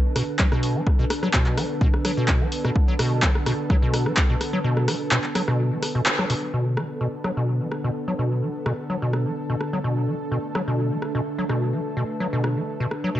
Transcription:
0.00 6.49 D3 medium
0.00 6.50 B3 medium
0.00 6.52 D4 medium
0.00 6.50 A4 medium
0.00 6.53 B4 medium
0.00 6.53 A5 medium
0.16 0.23 B2 loud
0.16 cross-stick medium
0.16 open hi-hat loud
0.39 0.46 F#3 loud
0.39 kick loud
0.39 clap loud
0.52 0.77 B2 loud
0.52 cross-stick medium
0.63 open hi-hat loud
0.76 0.82 F#3 loud
0.87 kick loud
0.87 cross-stick medium
0.99 1.05 B2 loud
1.10 cross-stick medium
1.10 open hi-hat loud
1.23 1.29 F#3 loud
1.23 cross-stick medium
1.33 1.59 B2 loud
1.33 kick medium
1.33 clap loud
1.46 clap soft
1.58 1.64 F#3 loud
1.58 cross-stick medium
1.58 open hi-hat loud
1.81 1.88 B2 loud
1.81 kick loud
1.94 cross-stick medium
2.05 2.12 F#3 loud
2.05 cross-stick medium
2.05 open hi-hat loud
2.17 2.42 B2 loud
2.28 kick loud
2.28 cross-stick medium
2.28 clap loud
2.41 2.47 F#3 loud
2.52 open hi-hat loud
2.65 2.71 B2 loud
2.65 cross-stick medium
2.76 kick loud
2.88 2.94 F#3 loud
2.99 3.24 B2 loud
2.99 cross-stick medium
2.99 open hi-hat loud
3.22 3.30 F#3 loud
3.22 kick loud
3.22 clap loud
3.35 cross-stick medium
3.46 3.53 B2 loud
3.46 cross-stick medium
3.46 open hi-hat loud
3.70 3.77 F#3 loud
3.70 kick loud
3.70 cross-stick medium
3.82 4.07 B2 loud
3.94 cross-stick medium
3.94 open hi-hat loud
4.06 4.12 F#3 loud
4.06 cross-stick medium
4.17 kick loud
4.17 clap loud
4.30 4.36 B2 loud
4.41 cross-stick medium
4.41 open hi-hat loud
4.53 4.59 F#3 loud
4.64 4.90 B2 loud
4.77 cross-stick medium
4.88 4.95 F#3 loud
4.88 cross-stick medium
4.88 open hi-hat loud
5.11 5.19 B2 loud
5.11 cross-stick medium
5.11 clap loud
5.24 clap soft
5.35 5.42 F#3 loud
5.35 cross-stick medium
5.35 open hi-hat loud
5.48 5.73 B2 loud
5.48 cross-stick medium
5.71 5.78 F#3 loud
5.83 cross-stick medium
5.83 open hi-hat loud
5.95 6.01 B2 loud
6.06 clap loud
6.19 6.25 F#3 loud
6.19 cross-stick medium
6.30 6.34 B2 loud
6.30 open hi-hat loud
6.53 6.79 B2 loud
6.53 13.19 D3 medium
6.53 10.28 B3 medium
6.53 13.19 D4 medium
6.53 13.19 A4 medium
6.67 13.19 A5 medium
6.77 6.84 F#3 medium
6.77 13.19 B4 medium
6.77 cross-stick medium
7.01 7.08 B2 medium
7.24 7.31 F#3 loud
7.24 cross-stick medium
7.37 7.62 B2 loud
7.61 7.67 F#3 loud
7.72 cross-stick medium
7.84 7.90 B2 loud
8.08 8.14 F#3 loud
8.19 8.44 B2 loud
8.42 8.49 F#3 loud
8.66 8.73 B2 loud
8.66 cross-stick medium
8.90 8.97 F#3 medium
9.02 9.27 B2 loud
9.13 cross-stick medium
9.26 9.32 F#3 medium
9.50 9.56 B2 medium
9.61 cross-stick medium
9.73 9.79 F#3 medium
9.84 10.09 B2 medium
10.08 10.15 F#3 loud
10.31 10.38 B2 loud
10.31 13.19 A3 medium
10.55 10.62 F#3 loud
10.55 cross-stick medium
10.68 10.93 B2 loud
10.91 10.97 F#3 medium
11.02 cross-stick medium
11.15 11.21 B2 medium
11.39 11.45 F#3 loud
11.49 11.75 B2 loud
11.49 cross-stick medium
11.73 11.80 F#3 loud
11.97 12.04 B2 loud
12.20 12.27 F#3 loud
12.33 12.58 B2 loud
12.44 cross-stick medium
12.57 12.63 F#3 loud
12.80 12.86 B2 medium
12.91 cross-stick medium
13.04 13.10 F#3 loud
13.15 13.19 B2 loud

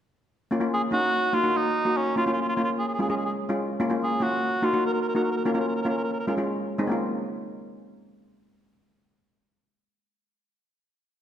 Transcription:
0.51 0.57 A#3 medium
0.51 0.58 C#4 medium
0.51 0.58 F4 medium
0.60 0.79 A#3 medium
0.60 0.80 C#4 medium
0.60 0.80 F4 medium
0.74 0.83 G#4 medium
0.91 1.12 A#3 medium
0.91 1.13 C#4 medium
0.91 1.13 D#4 medium
0.91 1.36 F#4 loud
1.33 1.40 A#3 medium
1.33 1.40 D#4 medium
1.33 1.58 F4 medium
1.33 1.40 F#4 medium
1.43 1.68 A#3 medium
1.43 1.69 D#4 medium
1.43 1.69 F#4 medium
1.56 1.98 D#4 medium
1.85 1.95 A#3 medium
1.85 1.96 D#4 medium
1.85 1.96 F#4 medium
1.97 2.17 C#4 medium
2.16 2.22 A#3 medium
2.16 2.23 C#4 medium
2.16 2.24 F4 medium
2.16 2.23 F4 medium
2.26 2.45 A#3 medium
2.26 2.45 C#4 medium
2.26 2.32 F4 medium
2.26 2.46 F4 medium
2.33 2.39 F4 medium
2.41 2.47 F4 medium
2.49 2.55 F4 medium
2.56 2.78 A#3 medium
2.56 2.78 C#4 medium
2.56 2.62 F4 medium
2.56 2.79 F4 medium
2.64 2.70 F4 medium
2.79 2.86 G#4 medium
2.88 2.93 G#4 soft
2.94 3.01 G#4 medium
2.99 3.05 G#3 medium
2.99 3.05 C#4 medium
2.99 3.05 F4 medium
2.99 3.08 G#4 medium
3.08 3.33 G#3 medium
3.08 3.34 C#4 medium
3.08 3.16 G#4 medium
3.08 3.34 G#4 medium
3.17 3.23 G#4 soft
3.25 3.31 G#4 medium
3.49 3.60 G#3 medium
3.49 3.60 C#4 medium
3.49 3.60 F4 medium
3.80 3.87 A#3 medium
3.80 3.87 C#4 medium
3.80 3.87 F4 medium
3.90 4.09 A#3 medium
3.90 4.09 C#4 medium
3.90 4.10 F4 medium
4.03 4.24 G#4 medium
4.20 4.42 A#3 medium
4.20 4.42 C#4 medium
4.20 4.43 F4 medium
4.20 4.66 F#4 medium
4.62 4.69 A#3 medium
4.62 4.69 D#4 medium
4.62 4.84 F4 medium
4.62 4.70 F#4 medium
4.73 4.98 A#3 medium
4.73 4.98 D#4 medium
4.73 4.98 F#4 medium
4.86 4.92 A#4 medium
4.94 5.00 A#4 medium
5.02 5.07 A#4 medium
5.08 5.15 A#4 medium
5.15 5.25 A#3 medium
5.15 5.25 D#4 medium
5.15 5.26 F#4 medium
5.15 5.22 A#4 medium
5.23 5.29 A#4 soft
5.31 5.36 A#4 medium
5.37 5.44 A#4 medium
5.45 5.52 A#3 medium
5.45 5.52 C#4 medium
5.45 5.52 F4 medium
5.45 5.52 A#4 medium
5.53 5.74 A#3 medium
5.53 5.74 C#4 medium
5.53 5.74 F4 medium
5.53 5.59 A#4 soft
5.60 5.67 A#4 medium
5.68 5.74 A#4 soft
5.75 5.82 A#4 medium
5.82 6.07 A#3 medium
5.82 6.07 C#4 medium
5.82 6.07 F4 medium
5.82 5.88 A#4 medium
5.89 5.96 A#4 medium
5.97 6.03 A#4 medium
6.04 6.11 A#4 medium
6.13 6.19 A#4 soft
6.20 6.26 A#4 medium
6.27 6.34 G#3 medium
6.27 6.34 C#4 medium
6.27 6.34 F4 medium
6.27 6.34 A#4 medium
6.37 6.48 G#3 medium
6.37 6.48 C#4 medium
6.37 6.49 F4 medium
6.78 6.89 G#3 medium
6.78 6.90 C4 medium
6.78 6.90 D#4 medium
6.87 10.43 A#3 medium
6.87 10.45 C#4 medium
6.92 10.48 F4 medium

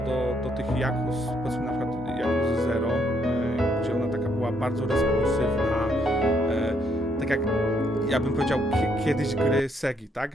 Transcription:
0.00 0.64 C#2 medium
0.00 0.29 G#3 medium
0.00 0.29 G#4 soft
0.00 0.09 C#5 medium
0.00 0.10 E5 medium
0.09 0.27 C#5 medium
0.09 0.27 E5 soft
0.29 0.60 G#3 medium
0.29 0.60 G#4 soft
0.48 0.66 C#5 soft
0.48 0.67 E5 soft
0.68 2.20 B1 medium
0.68 0.87 D#5 soft
0.88 1.20 D#4 soft
0.88 1.06 D#5 soft
0.88 1.06 F#5 soft
1.07 1.39 B4 soft
1.28 1.59 D#4 soft
1.28 1.45 D#5 soft
1.28 1.45 F#5 soft
1.47 1.79 B3 soft
1.47 1.67 F#5 soft
1.68 1.99 D#4 soft
1.68 1.85 D#5 soft
1.68 1.86 F#5 soft
1.87 2.17 B4 soft
2.08 2.25 D#4 soft
2.08 2.23 D#5 soft
2.08 2.23 F#5 soft
2.23 3.55 E2 medium
2.23 2.40 E4 medium
2.23 2.56 G#4 medium
2.23 2.57 C#5 medium
2.42 2.68 E4 medium
2.57 2.85 B3 soft
2.57 2.91 B4 medium
2.74 3.01 G#3 soft
2.89 3.18 B2 soft
2.89 3.24 C#5 medium
3.07 3.35 E4 soft
3.23 3.52 B3 soft
3.23 3.58 D#5 medium
3.42 3.59 G#3 soft
3.58 4.88 G#1 medium
3.58 4.55 G#4 medium
3.58 4.55 B4 medium
3.58 4.59 E5 medium
3.76 4.02 E4 soft
3.93 4.19 B3 soft
4.10 4.36 G#3 soft
4.25 4.52 G#2 soft
4.42 4.69 E4 medium
4.59 4.86 B3 soft
4.76 4.92 G#3 soft
4.90 6.20 C#2 medium
4.90 5.06 E4 medium
4.90 5.07 G#4 medium
4.90 5.08 C#5 loud
5.07 5.35 E4 soft
5.07 5.25 A4 medium
5.23 5.52 C#4 soft
5.23 5.41 B4 medium
5.41 5.68 G#3 soft
5.41 5.58 D#5 medium
5.58 5.85 G#2 soft
5.58 5.72 E4 medium
5.58 5.90 G#4 medium
5.58 5.91 C#5 medium
5.74 6.01 E4 medium
5.90 6.17 C#4 soft
5.90 6.07 D#5 medium
6.06 6.23 G#3 soft
6.06 6.23 F#5 medium
6.22 7.45 E2 medium
6.22 7.14 G#4 medium
6.22 7.14 C#5 medium
6.22 7.18 E5 medium
6.40 6.65 E4 medium
6.56 6.81 C#4 soft
6.70 6.96 G#3 soft
6.86 7.12 E3 soft
7.01 7.27 E4 soft
7.17 7.43 C#4 soft
7.32 7.49 G#3 soft
7.43 8.69 A1 medium
7.43 8.42 C#5 medium
7.48 8.39 G#4 medium
7.48 8.39 A4 medium
7.63 7.89 E4 soft
7.78 8.04 C#4 soft
7.95 8.21 G#3 soft
8.09 8.36 E2 medium
8.25 8.52 E4 medium
8.41 8.69 C#4 soft
8.41 8.75 G#5 medium
8.57 8.75 G#3 soft
8.73 9.60 G#1 medium
8.73 9.39 F#5 medium
8.90 9.17 E4 soft
9.05 9.33 B3 soft
9.22 9.49 G#3 soft
9.38 9.60 G#2 soft
9.38 9.60 G#4 medium
9.38 9.60 B4 medium
9.38 9.60 E5 medium
9.54 9.60 E4 soft

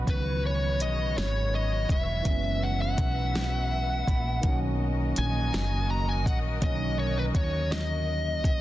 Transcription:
0.00 4.39 F#4 medium
0.00 2.21 B4 medium
0.04 0.81 C#2 loud
0.04 2.23 C#3 medium
0.04 2.20 E3 medium
0.04 2.21 F#3 soft
0.04 2.23 C#4 medium
0.04 2.23 C#5 medium
0.04 kick loud
0.04 closed hi-hat medium
0.09 2.23 D#3 medium
0.09 2.22 B3 medium
0.09 0.42 B4 medium
0.46 0.82 C#5 medium
0.80 1.19 B1 medium
0.80 1.18 D#5 medium
0.80 closed hi-hat medium
1.18 1.86 G#1 medium
1.18 1.55 C#5 medium
1.18 snare loud
1.18 closed hi-hat medium
1.55 1.88 D#5 medium
1.89 2.22 E1 medium
1.89 2.65 E5 medium
1.89 kick medium
1.89 closed hi-hat medium
2.22 2.94 F#1 medium
2.22 4.38 E3 medium
2.22 4.41 F#3 medium
2.22 4.39 G#3 medium
2.22 4.42 B4 medium
2.22 4.42 E5 medium
2.22 kick loud
2.22 closed hi-hat medium
2.27 4.40 B3 soft
2.27 4.41 C#4 medium
2.63 2.80 F#5 medium
2.82 4.59 F#5 medium
2.98 4.03 B1 medium
2.98 kick medium
2.98 closed hi-hat medium
3.35 snare loud
3.35 closed hi-hat medium
3.71 3.88 E5 medium
3.90 4.06 F#5 medium
4.07 4.40 A#1 medium
4.07 4.41 B5 medium
4.07 kick medium
4.07 closed hi-hat medium
4.41 5.12 B1 medium
4.41 6.56 D#3 medium
4.41 6.58 F#3 medium
4.41 8.61 A#3 medium
4.41 8.61 F#4 medium
4.41 8.61 A#4 medium
4.41 8.61 D#5 medium
4.41 kick loud
4.41 closed hi-hat medium
4.46 6.59 A#3 medium
4.46 6.60 C#4 medium
5.16 5.50 A#1 medium
5.16 5.92 G#5 loud
5.16 closed hi-hat medium
5.54 6.27 F#1 medium
5.54 snare loud
5.54 closed hi-hat medium
5.91 6.07 A#5 loud
6.09 6.27 G#5 medium
6.26 6.59 A#1 medium
6.26 6.37 F#5 loud
6.26 kick medium
6.26 closed hi-hat medium
6.59 7.31 B1 loud
6.59 6.67 D3 soft
6.59 8.61 F#3 medium
6.59 kick loud
6.59 closed hi-hat medium
6.64 8.61 D#3 medium
6.64 8.61 A#3 medium
6.64 8.61 C#4 medium
6.64 6.99 D#5 loud
6.99 7.17 C#5 medium
7.18 7.23 B4 medium
7.35 8.45 D#2 medium
7.35 7.72 C#5 medium
7.35 kick loud
7.35 closed hi-hat medium
7.72 8.61 D#5 medium
7.72 snare loud
7.72 closed hi-hat medium
8.44 8.61 A#1 medium
8.44 kick medium
8.44 closed hi-hat medium

